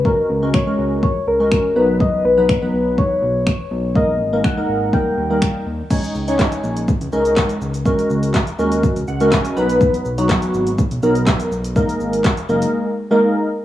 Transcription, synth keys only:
\new Staff \with { instrumentName = "Synth keys" } { \time 4/4 \key b \major \tempo 4 = 123 << { r1 | r1 | r1 | r1 |
r2 r8 fis''8 gis''8 b''8 | r1 | r1 | } \\ { <gis cis' fis' ais'>8 r16 <gis cis' fis' ais'>16 r16 <gis cis' fis' ais'>4 r8 <gis cis' fis' ais'>8. <fis b dis' b'>8~ | <fis b dis' b'>8 r16 <fis b dis' b'>16 r16 <fis b dis' b'>4~ <fis b dis' b'>16 r4. | <gis ais dis' ais'>8 r16 <gis ais dis' ais'>16 r16 <gis ais dis' ais'>8. <g ais dis' ais'>8 r16 <g ais dis' ais'>8. r8 | <gis cis' dis' cis''>8 r16 <gis cis' dis' cis''>4 r8. <gis cis' dis' ais'>4 r8 |
<gis cis' fis' ais'>4 r8 <gis cis' fis' ais'>8. r8 <gis cis' fis' ais'>8. <fis b dis' b'>8~ | <fis b dis' b'>8 r16 <fis b dis' fis'>4 r8. <fis b dis' ais'>4 r8 | <gis ais dis' ais'>4 r8 <gis ais dis' ais'>8. r8 <gis ais dis' ais'>8. r8 | } >> }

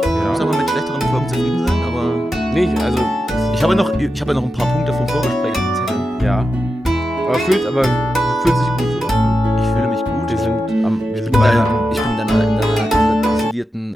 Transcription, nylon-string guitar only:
\new Staff \with { instrumentName = "Nylon-string guitar" } { \time 7/8 \key d \lydian \tempo 4 = 93 e8 <b e' gis'>8 <b e' gis'>8 b,8 <b e' gis'>8 e8 <b e' gis'>8 | d8 <a d' fis'>8 <a d' fis'>8 a8 <a d' fis'>8 d'8 <a d' fis'>8 | b,8 <b d' fis'>8 <b d' fis'>8 fis8 <b d' fis'>8 b,8 <b d' fis'>8 | e8 <d' e' gis'>8 <d' e' gis'>8 b,8 <d' e' gis'>8 e8 <d' e' gis'>8 |
a8 <e' a' cis''>8 <e' a' cis''>8 e8 <e' a' cis''>8 a8 <e' a' cis''>8 | d8 <d' fis' a'>8 <d' fis' a'>8 a8 <d' fis' a'>8 d8 <d' fis' a'>8 | }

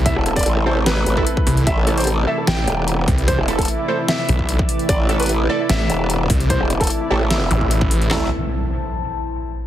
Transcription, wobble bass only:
\new Staff \with { instrumentName = "Wobble bass" } { \clef bass \time 4/4 \key a \minor \tempo 4 = 149 r16 e,,8. a,,4. a,,8 r4 | a,,4. r4 e,,4 r8 | r16 e,,8. r2. | a,,4. r4 e,,4 r8 |
r16 e,,8. r8 a,,4 r4. | a,,8 r2. r8 | }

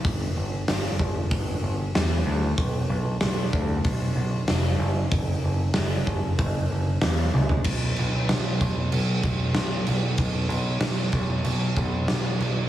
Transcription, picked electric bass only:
\new Staff \with { instrumentName = "Picked electric bass" } { \clef bass \time 4/4 \key fis \phrygian \tempo 4 = 95 g,,8 g,,8 g,,8 g,,8 g,,8 g,,8 e,8 d,8 | b,,8 b,,8 b,,8 d,8 b,,8 b,,8 eis,,8 fis,,8 | fis,,8 fis,,8 fis,,8 fis,,8 fis,,8 fis,,8 e,8 cis,8 | b,,8 b,,8 b,,8 b,,8 b,,8 b,,8 b,,8 b,,8 |
b,,8 b,,8 b,,8 b,,8 b,,8 b,,8 b,,8 b,,8 | }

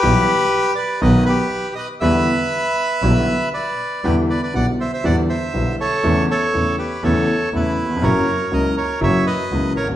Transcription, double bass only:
\new Staff \with { instrumentName = "Double bass" } { \clef bass \time 4/4 \key e \minor \tempo 4 = 121 b,,8 r4. b,,8 r4. | e,8 r4. b,,8 r4. | e,8 r8 b,,8 r8 e,8 r8 b,,8 r8 | e,8 r8 e,8 r8 e,8 r8 e,8 r8 |
fis,,8 r8 cis,8 r8 fis,,8 r8 cis,8 a,,8 | }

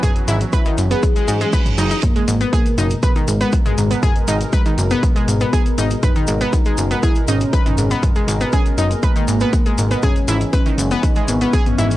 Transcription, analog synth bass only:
\new Staff \with { instrumentName = "Analog synth bass" } { \clef bass \time 4/4 \key gis \minor \tempo 4 = 120 r8 gis,,8 r8 fis,,8 r8 gis,8 r8 fis,,8 | r8 gis,,8 r8 fis,,8 r8 gis,,8 r8 gis,,8 | r8 gis,,8 r8 fis,,8 r8 gis,,8 r8 gis,,8 | r8 gis,,8 r8 fis,,8 r8 gis,,8 r8 gis,,8 |
r8 gis,,8 r8 fis,,8 r8 gis,,8 r8 gis,,8 | r8 gis,,8 r8 fis,,8 r8 gis,,8 r8 gis,,8 | }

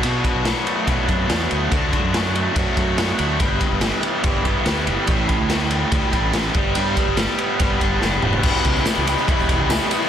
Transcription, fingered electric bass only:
\new Staff \with { instrumentName = "Fingered electric bass" } { \clef bass \time 4/4 \key g \lydian \tempo 4 = 143 b,8 r16 b,,8 r8. b,,8 fis,8 e,8 d,8 | d,8. fis,4~ fis,16 fis,16 r16 fis,4 d,8 | g,,8 r16 g,,8 r8. g,,8 g,,16 r16 d,8 g,,16 r16 | a,,8. d,4~ d,16 d,16 r16 a,,4 g,,8 |
g,8 r16 g,,8 r8. g,,8 g,,8 fis,,8 e,,8 | e,,16 r16 cis,8 r16 cis,8 r8 e,,8 cis,8 r8. | }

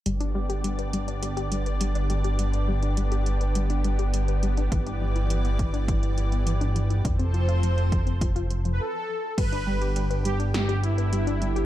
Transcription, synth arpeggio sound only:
\new Staff \with { instrumentName = "Synth arpeggio sound" } { \clef bass \time 4/4 \key g \mixolydian \tempo 4 = 103 g16 d'16 g16 g'16 g16 b'16 g16 d'16 g16 g'16 g16 b'16 g16 d'16 g16 g'16 | g16 b'16 g16 d'16 g16 g'16 g16 b'16 g16 d'16 g16 g'16 g16 b'16 g16 d'16 | e16 d'16 e16 e'16 e16 b16 e16 d'16 e16 e'16 e16 b16 e16 d'16 e16 e'16 | f16 c'16 f16 f'16 f16 a'16 f16 c'16 f16 f'16 f16 f16 r4 |
g16 d'16 g16 g'16 g16 b'16 g16 d'16 g16 g'16 g16 b'16 g16 d'16 g16 g'16 | }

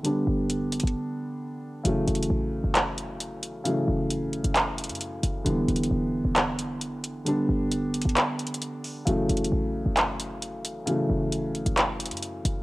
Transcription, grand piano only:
\new Staff \with { instrumentName = "Grand piano" } { \clef bass \time 4/4 \key fis \phrygian \tempo 4 = 133 <d g b d'>1 | <cis e fis a>1 | <cis e fis a>1 | <d e g b>1 |
<d g b d'>1 | <cis e fis a>1 | <cis e fis a>1 | }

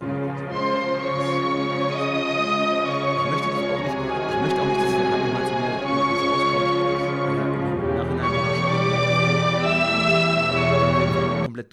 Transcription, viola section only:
\new Staff \with { instrumentName = "Viola section" } { \clef bass \time 4/4 \key des \major \tempo 4 = 63 << { f'1 | ges'2 f'2 | \key a \phrygian g'1 | } \\ { des16 f16 aes16 f16 des16 f16 aes16 f16 des16 f16 aes16 f16 des16 f16 aes16 f16 | c16 ees16 ges16 aes16 ges16 ees16 c16 ees16 des16 f16 aes16 f16 des16 f16 aes16 f16 | cis16 e16 g16 a16 g16 e16 cis16 e16 g16 a16 g16 e16 cis16 e16 g16 a16 | } >> }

